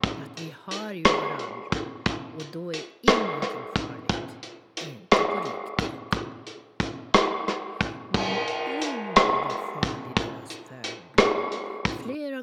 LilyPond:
\new DrumStaff \with { instrumentName = "Drums" } \drummode { \time 6/8 \tempo 4. = 59 <hh bd>8 hh8 hh8 <hh ss>8 hh8 <hh bd>8 | <hh bd>8 hh8 hh8 <hh ss>8 <hh ss>8 <hh bd>8 | <hh bd>8 hh8 hh8 <hh ss>8 hh8 <hh bd>8 | <hh bd>8 hh8 <hh bd>8 <hh ss>8 <hh ss>8 <hh bd>8 |
<cymc bd>8 hh8 hh8 <hh ss>8 hh8 <hh bd>8 | <hh bd>8 hh8 hh8 <hh ss>8 hh8 <hh bd>8 | }